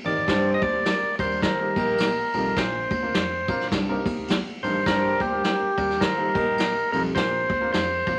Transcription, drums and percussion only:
0.05 ride, low conga
0.27 kick, snare, ride, muted conga, low conga
0.62 kick, ride, high conga
0.85 snare, ride
1.03 muted conga
1.19 kick, ride
1.31 ride
1.42 kick, snare, ride, muted conga
1.76 kick, ride, high conga
1.98 snare, ride, high conga
2.16 ride
2.33 ride, low conga
2.56 kick, snare, ride, muted conga, low conga
2.74 muted conga
2.91 kick, ride, high conga
3.14 snare, ride
3.32 muted conga
3.48 kick, ride
3.61 snare, ride
3.72 kick, snare, ride, muted conga
4.06 kick, ride, high conga
4.28 snare, ride, muted conga, high conga
4.46 ride, muted conga
4.63 ride, low conga
4.86 kick, snare, ride, low conga
5.20 kick, ride, high conga
5.44 snare, ride
5.61 muted conga
5.78 kick, ride
5.90 snare, ride
6.01 kick, snare, ride
6.35 kick, ride, high conga
6.58 snare, ride, high conga
6.74 ride, muted conga
6.92 ride, low conga
7.15 kick, snare, ride, muted conga, low conga
7.32 muted conga
7.50 kick, ride, high conga
7.73 snare, ride, muted conga
7.90 muted conga
8.07 kick, ride, low conga

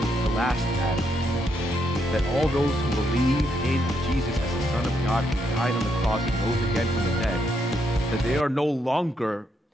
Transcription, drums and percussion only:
0.02 snare, open hi-hat
0.26 kick, open hi-hat
0.50 kick, open hi-hat
0.74 open hi-hat
0.98 snare, open hi-hat
1.22 open hi-hat
1.47 kick, crash
1.71 open hi-hat
1.95 snare, open hi-hat
2.19 kick, open hi-hat
2.43 kick, open hi-hat
2.68 open hi-hat
2.92 snare, open hi-hat
3.17 open hi-hat
3.40 kick, open hi-hat
3.65 open hi-hat
3.89 snare, open hi-hat
4.12 kick, open hi-hat
4.36 kick, open hi-hat
4.61 open hi-hat
4.84 snare, open hi-hat
5.08 open hi-hat
5.32 kick, open hi-hat
5.57 open hi-hat
5.80 snare, open hi-hat
6.04 kick, open hi-hat
6.28 kick, open hi-hat
6.52 open hi-hat
6.76 snare, open hi-hat
6.99 open hi-hat
7.23 kick, open hi-hat
7.47 open hi-hat
7.72 snare, open hi-hat
7.96 kick, open hi-hat
8.20 kick, open hi-hat

